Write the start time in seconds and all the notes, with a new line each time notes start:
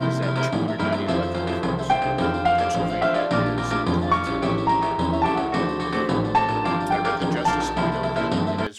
Already playing: C3 E4
0.00 G3 A#3 E4 A#4 C5 E5
0.11 pandeiro
0.22 E4 A#4 C5 E5, pandeiro
0.36 E4 A#4 C5 E5, pandeiro
0.52 G2 A2 G3 A#3 E4, pandeiro
0.68 A#4 C5 E5, pandeiro
0.78 G2 G3 A#3 E4 A#4 C5 E5, pandeiro
0.91 A#4 C5 E5, pandeiro
1.07 F2 F3 C4 E4 F4 A4 C5 E5, pandeiro
1.23 pandeiro
1.34 F4 A4 C5 E5, pandeiro
1.47 C4 E4 F4 A4 C5 E5, pandeiro
1.63 C2 C3, pandeiro
1.79 A4 C5 E5, pandeiro
1.90 C4 E4 F4 A4 C5 E5 G5, pandeiro
2.02 C2 C4 D4 A4, pandeiro
2.18 F2 F3 D4 A4 C5 F5, pandeiro
2.34 pandeiro
2.45 D4 A4 C5 F5, pandeiro
2.58 D4 A4 C5 F5, pandeiro
2.74 A1 F3 C4 D4 A4, pandeiro
2.90 A4 C5 F5, pandeiro
3.01 F3 C4 D4 A4 C5 E5 F5, pandeiro
3.14 A4 C5 D5 F5, pandeiro
3.31 A#1 A#2 A3 D4 F4 A#4 D5 F5 A5, pandeiro
3.46 pandeiro
3.58 A#4 D5 F5 A5, pandeiro
3.70 A3 D4 F4 A#4 D5 F5 A5, pandeiro
3.86 F2 F3, pandeiro
4.02 D5 F5 A5, pandeiro
4.12 A3 D4 F4 A#4 D5 F5 A5 C#6, pandeiro
4.26 A#1 G3 C#4 E4, pandeiro
4.42 A1 A2 G4 A4 C#5 E5, pandeiro
4.58 pandeiro
4.67 G4 A4 C#5 E5 A#5, pandeiro
4.81 G4 A4 C#5 E5, pandeiro
4.98 E2 E3 G3 C#4 E4, pandeiro
5.12 A4 C#5 E5, pandeiro
5.22 C#2 G3 C#4 G4 A4 C#5 E5 A5, pandeiro
5.26 E4
5.35 A4 C#5 E5 F#5, pandeiro
5.52 D2 D3 A3 C4 F#4 A4 C5 D5, pandeiro
5.69 pandeiro
5.80 F#4 A4 C5 D5, pandeiro
5.92 A3 C4 F#4 A4 C5 D5, pandeiro
6.09 A1 A2, pandeiro
6.24 A4 C5 D5, pandeiro
6.35 A3 C4 F#4 A4 C5 D5 A5, pandeiro
6.48 A1 D4 F4 A#4, pandeiro
6.64 G1 G3 F4 A#4 D5 G5, pandeiro
6.80 pandeiro
6.90 F4 A#4 D5 G5, pandeiro
7.04 F4 A#4 D5 G5, pandeiro
7.20 D2 D3 D4 F4 A#4, pandeiro
7.35 A#4 D5 G5, pandeiro
7.45 A#1 D4 F4 A#4 D5 A5, pandeiro
7.49 G5
7.60 A#4 D5 G5, pandeiro
7.76 C2 C3 A#3 E4 A4 A#4 C5 E5, pandeiro
7.92 pandeiro
8.03 E4 A#4 C5 E5, pandeiro
8.15 A#3 E4 A4 A#4 C5 E5, pandeiro
8.31 G2, pandeiro
8.47 A#4 C5 E5, pandeiro
8.58 A#3 E4 A4 A#4 C5 E5, pandeiro